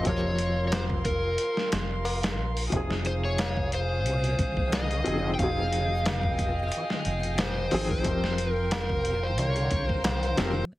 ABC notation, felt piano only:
X:1
M:4/4
L:1/8
Q:"Swing 16ths" 1/4=90
K:Fm
V:1 name="Felt piano"
[F,CGB]6- [F,CGB] z | [C,F,EA]6- [C,F,EA] [F,CEA] | [F,CEA]6- [F,CEA] [F,CEA] | [F,CGB]6- [F,CGB] [F,CGB] |]